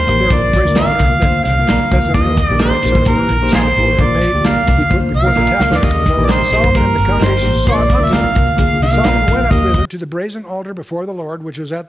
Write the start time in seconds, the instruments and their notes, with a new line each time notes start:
Already playing: harmonica C5
0.06 fingered electric bass A1, reed electric piano A#3 D#4 G4 A#4, closed hi-hat
0.30 fingered electric bass A#1, reed electric piano A#3 D4 F4 A#4, harmonica D5, kick, closed hi-hat
0.53 kick, snare, closed hi-hat, muted conga
0.64 fingered electric bass D2, reed electric piano A#3 D4 F4 A#4
0.75 clean electric guitar A#3 D4 F4 A#4, harmonica F5, snare, closed hi-hat, muted conga
0.88 high conga, low conga
0.99 fingered electric bass C2, reed electric piano A#3 D4 F4 A#4, kick, closed hi-hat, muted conga, high conga, low conga
1.10 fingered electric bass D2
1.22 reed electric piano A#3 D4 F4 C5, kick, closed hi-hat
1.44 fingered electric bass C2, harmonica F5, snare, closed hi-hat, high conga
1.58 reed electric piano A#3 D4 F4 A#4
1.68 fingered electric bass A#1, clean electric guitar A#3 D4 F4 A#4, snare, closed hi-hat, muted conga, high conga
1.92 fingered electric bass C#2, reed electric piano A#3 D4 F4 A#4, kick, closed hi-hat, muted conga
2.03 fingered electric bass D2
2.14 fingered electric bass D#2, reed electric piano A#3 D#4 G4 A#4, harmonica D#5, kick, closed hi-hat
2.37 kick, snare, closed hi-hat
2.46 fingered electric bass A#1, reed electric piano A#3, harmonica D5
2.51 reed electric piano D#4 G4 A#4
2.59 clean electric guitar A#3 D#4 G4 A#4, harmonica C5, snare, closed hi-hat, muted conga
2.71 high conga, low conga
2.83 fingered electric bass A#1, reed electric piano A#3 D#4 G4 A#4, closed hi-hat, high conga, low conga
2.95 fingered electric bass A#2, kick
3.05 reed electric piano A#3 D#4, harmonica A#4, kick, closed hi-hat, muted conga
3.10 reed electric piano G4 A#4
3.29 fingered electric bass A#1, closed hi-hat, muted conga, high conga
3.42 reed electric piano A#3 D#4 G4 C5
3.52 fingered electric bass A#1, clean electric guitar A#3 D#4 G4 A#4, harmonica F4 G#4 C5, snare, closed hi-hat, muted conga, high conga
3.76 fingered electric bass A1, reed electric piano A#3 D#4 G4 A#4, open hi-hat
3.98 fingered electric bass A#1, reed electric piano A#3 D4 F4 A#4, harmonica D5, kick, closed hi-hat, muted conga
4.21 snare, closed hi-hat, muted conga
4.33 fingered electric bass D2, reed electric piano A#3 D4 F4 G4
4.44 clean electric guitar A#3 D4 F4 A#4, harmonica F5, snare, closed hi-hat, muted conga
4.55 high conga, low conga
4.66 fingered electric bass C2, reed electric piano A#3 D4 F4 A#4, kick, closed hi-hat, muted conga, high conga, low conga
4.79 fingered electric bass D2
4.90 reed electric piano A#3 D4 F4 C5, kick, muted conga, low conga
5.13 fingered electric bass C2, harmonica F5, high conga
5.25 reed electric piano A#3 D4 F4 A#4
5.36 fingered electric bass A#1, clean electric guitar A#3 D4 F4 A#4, muted conga, high conga
5.59 fingered electric bass C#2, reed electric piano A#3 D4 F4 A#4, snare, muted conga
5.71 fingered electric bass D2, snare
5.77 harmonica D5
5.82 fingered electric bass D#2, reed electric piano A#3 D#4 G4 A#4, harmonica D#5, kick, splash
6.05 kick, snare, closed hi-hat, muted conga
6.16 fingered electric bass A#1, reed electric piano A#3 D#4 G4 A#4
6.25 clean electric guitar A#3 D#4 G4 A#4, harmonica D5, closed hi-hat
6.29 harmonica C5, snare, muted conga
6.40 high conga, low conga
6.51 fingered electric bass A#1, reed electric piano A#3 D#4 G4 A#4, snare, closed hi-hat, high conga, low conga
6.64 fingered electric bass G2, kick
6.74 reed electric piano A#3 D#4 G4 A#4, harmonica A#4, kick, closed hi-hat, muted conga
6.98 fingered electric bass G1, closed hi-hat, muted conga, high conga
7.07 reed electric piano A#3 D#4 G4 A#4
7.20 fingered electric bass G1, clean electric guitar A#3 D#4 G4 A#4, snare, closed hi-hat, muted conga, high conga
7.24 harmonica C5
7.42 fingered electric bass A1, reed electric piano A#3 D#4 G4 C5, closed hi-hat
7.65 fingered electric bass A#1, reed electric piano A#3 D4 F4 A#4, harmonica D5, kick, closed hi-hat
7.90 kick, closed hi-hat
7.98 fingered electric bass D2, reed electric piano A#3 D4 F4 A#4
8.04 harmonica E5
8.11 clean electric guitar A#3 D4 F4 A#4, harmonica F5, snare, closed hi-hat
8.24 high conga, low conga
8.34 fingered electric bass C2, reed electric piano A#3 D4 F4 A#4, kick, closed hi-hat, muted conga, high conga, low conga
8.47 fingered electric bass D2
8.57 reed electric piano A#3 D4 F4 G#4, kick, closed hi-hat, muted conga
8.82 fingered electric bass C2, harmonica F5, snare, closed hi-hat, muted conga, high conga
8.92 reed electric piano A#3 D4 F4 A#4
9.04 fingered electric bass A#1, clean electric guitar A#3 D4 F4 A#4, snare, closed hi-hat, high conga
9.27 fingered electric bass A#1, reed electric piano A#3 D4 F4 A#4, kick, closed hi-hat, muted conga
9.49 fingered electric bass D#2, reed electric piano A#3 D#4 G4 A#4, harmonica D#5, kick, closed hi-hat
9.74 kick, closed hi-hat